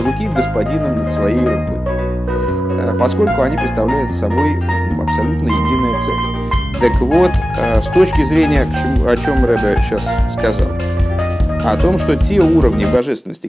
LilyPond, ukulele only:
\new Staff \with { instrumentName = "Ukulele" } { \time 4/4 \key aes \major \tempo 4 = 148 r8 <ees' aes' c''>16 <ees' aes' c''>8 r16 <ees' aes' ees''>8 r8 <ees' aes' c''>8 r16 <ees' aes' c''>16 <ees' aes' c''>8 | r8 <dis' fis' b'>16 <dis' fis' b'>8 r16 <dis' fis' bes'>8 r8 <dis' fis' des''>8 r16 <dis' fis' b'>16 <dis' fis' aes'>8 | r8 <d' f' bes'>16 <d' f' c''>8 r16 <d' f' g'>8 r8 <d' f' bes'>8 r16 <d' f' g'>16 <d' f' bes'>8 | r8 <ees' g' bes'>16 <ees' g' bes'>8 r16 <ees' g' bes'>8 r8 <ees' g' des''>8 r16 <ees' g' bes'>16 <ees' g' bes'>8 |
r8 <fes' aes' des''>16 <fes' aes' des''>8 r16 <fes' aes' ees''>8 r8 <fes' aes' des''>8 r16 <fes' aes' des''>16 <fes' aes' des''>8 | r8 <ees' g' bes'>16 <ees' g' bes'>8 r16 <ees' g' c''>8 r8 <ees' g' bes'>8 r16 <ees' g' des''>16 <ees' g' bes'>8 | r8 <d' f' bes'>16 <d' f' bes'>8 r16 <d' f' aes'>8 r8 <d' f' c''>8 r16 <d' f' g'>16 <d' f' g'>8 | r8 <ees' aes' bes'>16 <ees' aes' bes'>8 r16 <ees' aes' des''>8 r8 <ees' g' bes'>8 r16 <ees' g' bes'>16 <ees' g' c''>8 | }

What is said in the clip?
руки господином над своей рукой э, поскольку они представляют собой абсолютно единое целое. Так вот, с точки зрения, о чем Рэбе сейчас сказал– о том, что те уровни божественности,